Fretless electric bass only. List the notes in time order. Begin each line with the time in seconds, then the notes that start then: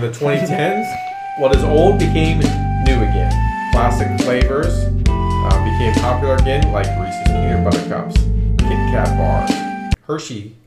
1.54 G1
2.87 A1
3.73 G1
3.99 G2
4.63 F#1
5.07 F1
6.40 G1
7.26 F1
7.52 F2
8.16 G#1
8.60 G1